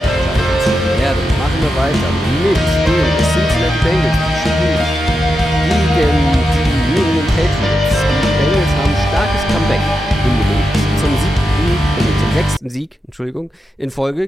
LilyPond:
<<
  \new Staff \with { instrumentName = "Lead electric guitar" } { \time 4/4 \key g \minor \tempo 4 = 96 c''8 c''4 r2 r8 | ees''8 c''16 d''16 ees''8 f''16 g''4~ g''16 ees''8 f''8~ | f''2~ f''8 r4. | d''8 c''16 d''16 d''8 g''2~ g''8~ |
g''2. r4 | }
  \new Staff \with { instrumentName = "Lead electric guitar" } { \time 4/4 \key g \minor a'8 a'4 r2 r8 | bes'8 a'16 bes'16 bes'8 d''16 ees''4~ ees''16 bes'8 bes'8~ | bes'2~ bes'8 r4. | bes'8 a'16 bes'16 bes'8 d''2~ d''8~ |
d''2. r4 | }
  \new Staff \with { instrumentName = "Distorted electric guitar" } { \clef bass \time 4/4 \key g \minor <f, c f>8 <f, c f>8 <f, c f>8 <f, c f>8 <f, c f>8 <f, c f>8 <f, c f>8 <f, c f>8 | <ees bes ees'>8 <ees bes ees'>8 <ees bes ees'>8 <ees bes ees'>8 <ees bes ees'>8 <ees bes ees'>8 <ees bes ees'>8 <ees bes ees'>8 | <ees bes ees'>8 <ees bes ees'>8 <ees bes ees'>8 <ees bes ees'>8 <ees bes ees'>8 <ees bes ees'>8 <ees bes ees'>8 <g, d g>8 | <g, d g>8 <g, d g>8 <g, d g>8 <g, d g>8 <g, d g>8 <g, d g>8 <g, d g>8 <g, d g>8 |
<g, d g>8 <g, d g>8 <g, d g>8 <g, d g>8 <g, d g>8 <g, d g>8 <g, d g>8 <g, d g>8 | }
  \new Staff \with { instrumentName = "Distorted electric guitar" } { \clef bass \time 4/4 \key g \minor <f, c f>8 <f, c f>8 <f, c f>8 <f, c f>8 <f, c f>8 <f, c f>8 <f, c f>8 <f, c f>8 | <ees bes ees'>8 <ees bes ees'>8 <ees bes ees'>8 <ees bes ees'>8 <ees bes ees'>8 <ees bes ees'>8 <ees bes ees'>8 <ees bes ees'>8 | <ees bes ees'>8 <ees bes ees'>8 <ees bes ees'>8 <ees bes ees'>8 <ees bes ees'>8 <ees bes ees'>8 <ees bes ees'>8 <g, d g>8 | <g, d g>8 <g, d g>8 <g, d g>8 <g, d g>8 <g, d g>8 <g, d g>8 <g, d g>8 <g, d g>8 |
<g, d g>8 <g, d g>8 <g, d g>8 <g, d g>8 <g, d g>8 <g, d g>8 <g, d g>8 <g, d g>8 | }
  \new Staff \with { instrumentName = "Fingered electric bass" } { \clef bass \time 4/4 \key g \minor f,,8 f,,8 f,,8 f,,8 f,,8 c,8 f,,8 f,,8 | ees,8 ees,8 ees,8 bes,8 ees4 ees,4 | ees,8 ees,8 ees,8 ees,8 ees,8 bes,8 f,8 g,,8 | g,,8 g,,8 g,,8 d,8 g,4 g,,4 |
g,,8 g,,8 g,,8 g,,8 g,,8 d,8 g,,8 g,,8 | }
  \new DrumStaff \with { instrumentName = "Drums" } \drummode { \time 4/4 <hho bd>8 <hho bd>8 <hho sn>8 <hho bd>8 <hho bd>8 <hho bd>8 <hho sn>8 hho8 | <cymc bd>8 <hho bd>8 <hho sn>8 <hho bd>8 <hho bd>8 <hho bd>16 sn16 <hho sn>16 sn16 hho8 | <hho bd>8 <hho bd>8 <hho sn>8 <hho bd>8 <hho bd>8 <hho bd>16 sn16 <hho sn>16 sn16 <cymc bd>8 | r8 <hho bd>8 <hho sn>8 <hho bd>8 <hho bd>8 <hho bd>8 <hho sn>16 sn16 hho8 |
<hho bd>8 <hho bd>8 <hho sn>8 <hho bd>8 <hho bd>8 <hho bd>16 sn16 <hho sn>16 sn16 hho8 | }
>>